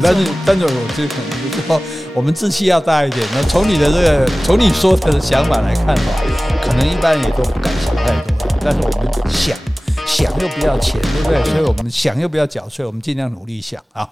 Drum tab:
CC |----------------|----------------|x---------------|----------------|
HH |--x---x---x---x-|----------------|xxxxx-o-x-x-x--x|xxxxx-o-x-x-x--x|
SD |o-o-o-o-o-o-o-o-|-------------ooo|--------o-------|--------o-------|
BD |o---o---o---o---|----------------|o-----o-------o-|o----------o-o--|

CC |----------------|----------------|----------------|
HH |xxxxx-o-x-x-x--x|xxxxx-o-x-x-x--x|xxxxx-o-x-x-x--x|
SD |--------o-------|--------o-------|--------o-------|
BD |o-----o-------o-|o----------o-o--|o-----o-------o-|